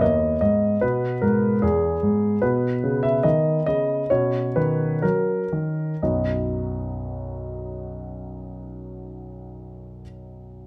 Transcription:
Already playing: B3
0.01 D#2 D#5
0.41 G#2 D#5
0.81 B2 B3 B4
1.22 G#2 A#4
1.62 E2 G#4
2.03 G#2
2.42 B2 B3 B4
2.84 C#3
3.03 E5
3.23 D#3 D#5
3.66 C#3 D#5
4.10 B2 C#4 C#5
4.56 D#3 B4
5.02 F#3 A#4
5.53 D#3
6.02 B1 F#2 F#3 B3 D#4 F#4 D#5

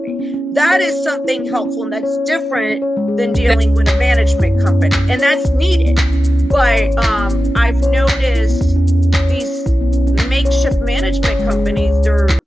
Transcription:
0.07 B3
0.19 C#4
0.34 C#4
0.72 C#5
1.24 E4
1.39 B3
1.51 C#4
1.65 C#4
2.03 C#5
2.55 C#4
2.70 C#4
2.82 C#5
2.97 G#3
3.08 G#4
3.34 C#2 C#4, kick, cabasa
3.49 C#4
3.61 cabasa
3.76 cabasa
3.87 C#5, kick, clap, cabasa
4.02 cabasa
4.14 cabasa
4.28 cabasa
4.40 F#2 E4, kick, cabasa
4.55 B3
4.66 C#4, cabasa
4.81 C#4, cabasa
4.92 kick, clap, cabasa
5.07 cabasa
5.19 C#5, cabasa
5.34 cabasa
5.45 C#2, kick, cabasa
5.71 E4, cabasa
5.86 B3, cabasa
5.98 C#4, kick, clap, cabasa
6.13 C#4, cabasa
6.24 cabasa
6.39 cabasa
6.50 G#1 C#5, kick, cabasa
6.65 cabasa
6.77 cabasa
6.92 cabasa
7.03 E4, kick, clap, cabasa
7.18 B3, cabasa
7.30 C#4, cabasa
7.44 C#4, cabasa
7.56 B1, kick, cabasa
7.82 C#5, cabasa
7.97 cabasa
8.08 kick, clap, cabasa
8.23 cabasa
8.35 E4, cabasa
8.50 B3, cabasa
8.61 E2 C#4, kick, cabasa
8.76 C#4
8.88 cabasa
9.02 cabasa
9.13 C#5, kick, clap, cabasa
9.29 cabasa
9.40 cabasa
9.55 cabasa
9.66 B1 E4, kick, cabasa
9.81 B3
9.92 C#4, cabasa
10.07 C#4, cabasa
10.19 kick, clap, cabasa
10.34 cabasa
10.45 C#5, cabasa
10.60 cabasa
10.71 F#1, kick, cabasa
10.86 cabasa
10.98 C#4, cabasa
11.12 C#4, cabasa
11.24 C#5, kick, clap, cabasa
11.39 G#3, cabasa
11.50 G#4, cabasa
11.65 cabasa
11.77 C#2 C#5, kick, cabasa
12.03 cabasa
12.18 cabasa
12.29 E4, kick, clap, cabasa

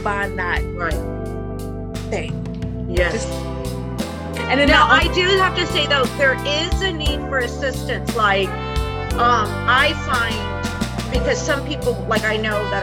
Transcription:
Already playing: F1 F3 G3 A3 D4 F4 G4 A4
0.22 F1, closed hi-hat
0.56 F#1, kick, closed hi-hat
0.90 G1 G2 A3 B3 E4 F4 G4 A4 E5, kick, closed hi-hat
0.94 B4
1.26 closed hi-hat
1.59 closed hi-hat
1.94 G1, snare
2.28 A#1, high tom
2.46 mid tom
2.62 B1, mid tom
2.96 C2 E3 C4 E4 G4 B4 C5 E5 B5, kick, crash
3.31 closed hi-hat, tambourine
3.65 B1, closed hi-hat, tambourine
3.98 E2 E3 G#3 D4 E4 G4 C5 D5 C6, snare, closed hi-hat, tambourine
4.34 D4 G4 A#4, closed hi-hat
4.68 B1, kick, closed hi-hat, tambourine
4.99 C2 E3 A3 C4 E4 G4 A4 G5, kick, closed hi-hat
5.04 E4 G4 B4 C5
5.11 C5
5.37 E4 A4, closed hi-hat, tambourine
5.70 B1, closed hi-hat, tambourine
6.03 E4 G4, snare, closed hi-hat, tambourine
6.38 closed hi-hat
6.72 C#2, kick, closed hi-hat, tambourine
7.04 D2 D3 A3 C4 D4 F#4 A4 D5 F#5, kick, closed hi-hat
7.09 C5
7.40 closed hi-hat, tambourine
7.74 C2, closed hi-hat, tambourine
8.07 snare, closed hi-hat, tambourine
8.43 C4 F#4 A4, closed hi-hat
8.76 F#1, kick, closed hi-hat, tambourine
9.08 G1 G2 G3 B3 D4 F4 B4 D5 F5 G5 D6, kick, closed hi-hat
9.12 D4 F4 A#4
9.20 B4
9.45 F4 B4 D5, closed hi-hat, tambourine
9.78 F1, closed hi-hat, tambourine
10.13 D4 F4 B4, snare, tambourine
10.30 snare
10.64 snare
10.81 B1, snare, tambourine
10.98 snare
11.12 C2 E3 G3 B3 C4 E4 E5, kick, crash
11.17 A#4
11.23 B4
11.49 closed hi-hat, tambourine
11.82 B1, closed hi-hat, tambourine
12.15 snare, closed hi-hat, tambourine
12.51 E4 G4 B4, closed hi-hat

